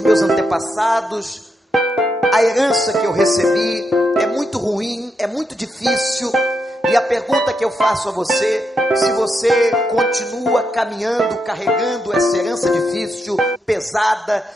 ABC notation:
X:1
M:4/4
L:1/16
Q:"Swing 16ths" 1/4=124
K:Flyd
V:1 name="Steel pan"
[Ec]2 [Ge]12 [Bg]2 | [Af]2 [Bg]4 [Af]2 [Ae]2 [Fd]2 [Fc]4 | [Fc]2 [Ge]12 z2 | [cg]4 [cg]4 [ca]4 [db]4 |
[ec']4 [ca]4 [cg] [Ge] [Ge]4 [Bg]2 | [Af]2 [Bg]4 [Af]4 z2 [Ae]4 | [Af]4 [Fd]4 [Fc]6 [Bg]2 |]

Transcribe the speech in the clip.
meus antepassados, a herança que eu recebi, é muito ruim, é muito difícil. E a pergunta que eu faço a você, se você continua caminhando, carregando essa herança difícil, pesada,